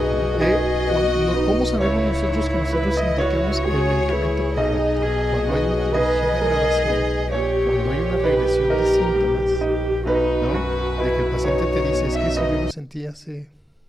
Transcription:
Already playing: B1 F#2 D#4 F#4 G#4 B4 D#5
0.40 D#4 F#4 G#4 B4 D#5
0.87 B3 F#4
1.34 D#4 B4
1.80 C#2 E4 C#5
2.28 G#2
2.73 E4 B4
2.96 D#5
3.18 E4 F#4 B4 C#5
3.64 G#3 F#4 G#4
4.10 E4 G#4 B4
4.56 B1 D#4 G#4 D#5
5.02 B2 G#4
5.48 D#4 F#4 B4
5.93 D#4 G#4 B4 D#5
6.41 G#3 A#4
6.85 D#4 G#4 B4
7.31 A#1 G4 C#5
7.79 A#2
8.24 D#4 B4 D#5
8.69 D#4 G4 A#4 D#5
9.15 G3
9.61 D#4 D#5
10.05 B1 D#4 F#4 B4
10.52 F#2 F#4
10.98 E4 B4 D#5
11.44 D#4 B4 C#5
11.91 B3
12.15 E5
12.37 D#4 B4 D#5

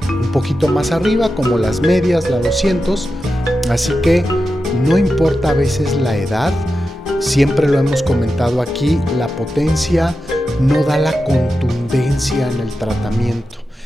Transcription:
0.02 F#1 F#2 E3 A#3 C#4, kick, cross-stick, snare, shaker
0.09 E4
0.22 snare, shaker
0.42 snare, shaker
0.62 E3 A#3 C#4, kick, snare, shaker
0.68 F#4
0.82 C#2 C#3, kick, cross-stick, snare, shaker
1.02 E3 A#3 C#4 G#4, snare, shaker
1.22 snare
1.42 E3 A#3 C#4 F#4, kick, cross-stick, snare, shaker
1.62 F#1 F#2 E3 A#3 C#4, kick, snare, shaker
1.82 A#4, snare, shaker
2.03 cross-stick, snare
2.23 E3 A#3 C#4 B4, kick, snare, shaker
2.43 C#2 C#3 C#5, kick, snare, shaker
2.63 E3 A#3 C#4, cross-stick, snare, shaker
2.83 snare, shaker
3.03 kick, snare, shaker
3.23 B1 B2 F#3 A3 D#4, kick, cross-stick, snare, shaker
3.44 B4, snare, shaker
3.64 snare, shaker
3.84 F#3 A3 D#4, kick, snare, shaker
3.90 G#4
4.03 F#2, kick, cross-stick, snare, shaker
4.24 F#3 A3 D#4, snare, shaker
4.30 F#4
4.45 snare
4.64 A#3 E4 G#4, kick, cross-stick, snare, shaker
4.85 C2 C3, kick, snare, shaker
4.91 A#4
5.05 snare, shaker
5.10 G4
5.25 G#4, cross-stick, snare
5.44 A#3 E4 G#4, kick, snare, shaker
5.49 A#4
5.64 G2, kick, snare, shaker
5.85 A#3 E4 G#4, cross-stick, snare, shaker
6.05 snare, shaker
6.26 kick, snare, shaker
6.45 F2 F3 G#3 D#4 G4, kick, cross-stick, snare, shaker
6.66 F2, snare, shaker
6.86 snare
7.05 G#3 D#4 G4, kick, snare, shaker
7.26 C2 C3, kick, cross-stick, snare, shaker
7.46 G#3 D#4 G4, snare, shaker
7.51 G#4
7.67 snare
7.73 A#4
7.86 kick, cross-stick, snare, shaker
7.93 C5
8.06 F2 F3 A#3 D4 G#4, kick, snare, shaker
8.12 G#4
8.26 F2, snare, shaker
8.46 cross-stick, snare, shaker
8.66 A#3 D4 G#4, kick, snare, shaker
8.86 F2 F3, kick, snare, shaker
9.06 A#3 D4 G#4, cross-stick, snare, shaker
9.27 snare
9.47 kick, snare, shaker
9.67 D#2 D#3 C#4 G4 C5, kick, cross-stick, snare, shaker
9.87 D#2, snare, shaker
10.08 snare, shaker
10.28 C#4 G4 A#4 C5, kick, snare, shaker
10.47 A#1 A#2, kick, cross-stick, snare, shaker
10.68 C#4 G4 C5, snare, shaker
10.75 C5
10.88 snare, shaker
10.94 C#5
11.09 kick, cross-stick, snare, shaker
11.13 D#5
11.28 F2 F3 G#3 D#4 G4, kick, snare, shaker
11.34 C5
11.49 F2, snare, shaker
11.69 cross-stick, snare
11.89 G#3 D#4 G4, kick, snare, shaker
12.10 C2 C3, kick, snare, shaker
12.30 G#3 D#4 G4, cross-stick, snare, shaker
12.50 snare, shaker
12.70 kick, snare, shaker
12.89 G#2 F#3 A3 C4, kick, cross-stick, snare, shaker
13.10 G#2, snare, shaker
13.30 snare

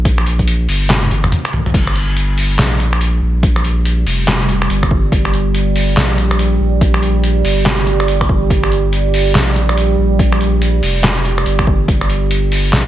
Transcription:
Already playing: A#1
0.05 kick, closed hi-hat
0.18 finger snap
0.26 closed hi-hat
0.39 kick, closed hi-hat
0.48 closed hi-hat
0.69 G1, open hi-hat
0.90 snare, clap, closed hi-hat, high tom
1.03 high tom
1.11 G1, closed hi-hat
1.24 finger snap, mid tom
1.32 closed hi-hat, mid tom
1.45 finger snap, closed hi-hat
1.53 mid tom
1.66 mid tom
1.74 G1 G3, kick, closed hi-hat, crash
1.87 finger snap
1.96 closed hi-hat
2.17 closed hi-hat
2.38 open hi-hat
2.59 A#1, snare, clap, closed hi-hat
2.80 closed hi-hat
2.93 finger snap
3.01 closed hi-hat
3.22 A#1
3.43 kick, closed hi-hat
3.56 finger snap
3.64 closed hi-hat
3.85 closed hi-hat
4.07 F1, open hi-hat
4.28 snare, clap, closed hi-hat
4.49 closed hi-hat
4.62 finger snap
4.70 G1, closed hi-hat
4.83 finger snap, kick
4.91 kick
5.12 G1, kick, closed hi-hat
5.25 finger snap
5.34 closed hi-hat
5.55 closed hi-hat
5.76 open hi-hat
5.97 A#1, snare, clap, closed hi-hat
6.18 closed hi-hat
6.31 finger snap
6.39 closed hi-hat
6.60 A#1
6.81 kick, closed hi-hat
6.94 finger snap
7.03 closed hi-hat
7.24 closed hi-hat
7.45 G1, open hi-hat
7.66 snare, clap, closed hi-hat
7.87 closed hi-hat
8.00 finger snap
8.08 closed hi-hat
8.21 finger snap, kick
8.29 G1, kick
8.50 G1, kick, closed hi-hat
8.63 finger snap
8.72 closed hi-hat
8.93 closed hi-hat
9.14 open hi-hat
9.35 A#1, snare, clap, closed hi-hat
9.56 closed hi-hat
9.69 finger snap
9.77 closed hi-hat
9.98 A#1
10.19 kick, closed hi-hat
10.32 finger snap
10.41 closed hi-hat
10.62 closed hi-hat
10.83 F1, open hi-hat
11.04 snare, clap, closed hi-hat
11.25 closed hi-hat
11.38 finger snap
11.46 G1, closed hi-hat
11.59 finger snap, kick
11.67 kick
11.88 G1, kick, closed hi-hat
12.01 finger snap
12.09 closed hi-hat
12.31 closed hi-hat
12.52 open hi-hat
12.73 A#1, snare, clap, closed hi-hat

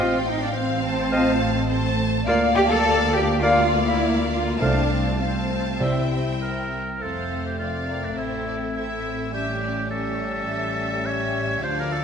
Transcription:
Already playing: F4 D#5 F5 G5
0.00 A1 C4 F4
0.25 D#4 D#5
0.40 D4 D5
0.52 C4 C5 F5
0.84 A5
1.11 A3 C4 F4 D#5 F5
1.69 A3 C5 A5
2.26 D2 A#3 F4 D5 F5
2.54 G4 G5
2.68 A4 A5
3.11 G4 G5
3.40 A#3 F4 D5 F5
3.85 E4 E5
4.31 F4 F5
4.60 C2 C3 A3 C4 D4 F4 C5 D5 F5 A5
5.21 A3 C4 F4 C5 F5 A5
5.80 C3 G3 C4 E4 C5 E5 G5
6.42 A#4
7.00 F1 F2 A3 C4 A4 C5 F5
7.46 G4
7.58 C4 F4 C5 D5 F5
7.88 A#4
8.04 D4
8.18 A1 A2 C4 E4 A4 C5 E5
8.47 D5
8.75 C4 E4 A4 E5
9.31 G3 C#4 G4 E5
9.63 D5
9.91 C#4 G4 A4 C#5 E5
10.47 E5
11.06 C#4 G4 C#5 E5
11.62 D2 D3 F3 D4 F4 C5 D5 F5
11.80 A#4
11.93 A4

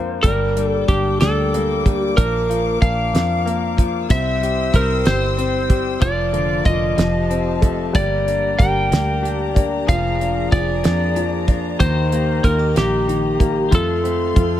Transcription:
Already playing: F2 F3 A#3 C4 D4 F4 C5
0.22 G1 G3 A#3 D4 A#4 G5 D6, kick, closed hi-hat
0.57 G3 D4, closed hi-hat
0.67 A4
0.88 G1 G3 D4 G4, kick, closed hi-hat
1.21 D2 G3 D4 A4, snare, closed hi-hat
1.54 G3 A#3, closed hi-hat
1.86 G3 D4, kick, closed hi-hat
1.91 G4
2.17 A#1 F3 A#3 D4 A#4 F5, kick, closed hi-hat
2.49 F3 F4, closed hi-hat
2.82 A#1 A#3 D4 F5, kick, closed hi-hat
3.14 F2 F3 F4, snare, closed hi-hat
3.46 A#3, closed hi-hat
3.77 F3 F4, kick, closed hi-hat
4.09 C2 G3 C4 E4 C5 E5 G5 E6, kick, closed hi-hat
4.41 G3 G4, closed hi-hat
4.73 C2 C4 E4 A#4, kick, closed hi-hat
5.05 G1 G3 G4 C5, snare, closed hi-hat
5.37 C4, closed hi-hat
5.69 G3 G4, kick, closed hi-hat
6.00 F1 F3 F4 A#4 D5 F5 D6, kick, closed hi-hat
6.33 D3 A#3, closed hi-hat
6.65 F1 F3 F4 D#5, kick, closed hi-hat
6.97 F1 F3 G4 F5 A5, snare, closed hi-hat
7.30 C4, closed hi-hat
7.61 A3 A4, kick, closed hi-hat
7.93 G1 G3 A#3 G4 D5 A#5, kick, closed hi-hat
8.25 A#3 D4, closed hi-hat
8.59 G1 G4 A#4 G5, kick, closed hi-hat
8.91 D2 A#3 D4, snare, closed hi-hat
9.23 D4 G4, closed hi-hat
9.55 A#3 D4, kick, closed hi-hat
9.87 F1 F3 G#4 F5, kick, closed hi-hat
10.20 A#3 D4, closed hi-hat
10.52 F1 F3 G#4 D5, kick, closed hi-hat
10.83 F2 A#3 D4, snare, closed hi-hat
11.15 F3 D4, closed hi-hat
11.47 A#3 D4, kick, closed hi-hat
11.79 D#2 D#3 A#3 G4 C5 D#5, kick, closed hi-hat
12.12 A#3, closed hi-hat
12.43 D#2 D#3 F4 A#4, kick, closed hi-hat
12.59 G4
12.76 A#1 A#3 G4, snare, closed hi-hat
13.07 D#3 D#4, closed hi-hat
13.39 A#3, kick, closed hi-hat
13.71 F2 F3 A3 F4 A4 F5 C6, kick, closed hi-hat
14.03 A3 C4, closed hi-hat
14.36 F2 F3 F4, kick, closed hi-hat

